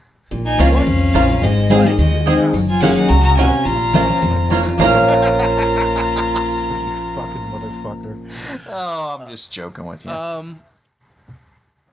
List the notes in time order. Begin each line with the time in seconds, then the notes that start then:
0.31 A#1 A#2
0.45 D#4 G#5
0.58 C#2 F3 A#3 C#4 F4 C#5 F5 A#5
0.74 C#4 F5
0.87 C2 F2
1.13 A#1 F3 A#3 C#4 F4 C#5 A#5
1.29 C#4 F4
1.42 G#1 G#2 G#3 D#5
1.69 G#3 C4 D#4 G#4 D#5 F5 G#5
1.85 A#3 D#4 G#4 D#5
1.98 D#2 D#3 G#3 D#5
2.25 G#3 C4 D#4 G#4 D#5 G#5
2.53 F#1 F#3
2.69 F4 G#5
2.81 F#3 A#3 C#4 F#4 G#4 C#5 F#5 G#5
2.96 D#4 F#5
3.08 C#2 C#3 F#4 A#5
3.23 F#4 A#5
3.36 C3 A#3 C#4 F#4 C#5 G#5
3.64 A#1 A#2 F4 A#5
3.93 F3 A#3 C#4 F4 C#5 A#5
4.22 F1 F2
4.50 F3 A#3 C#4 F4 C#5 A#5
4.66 C#4 F4
4.78 A#1 A#2 F3 A#3 C#4 F4 C#5 A#5
4.84 F4 A#4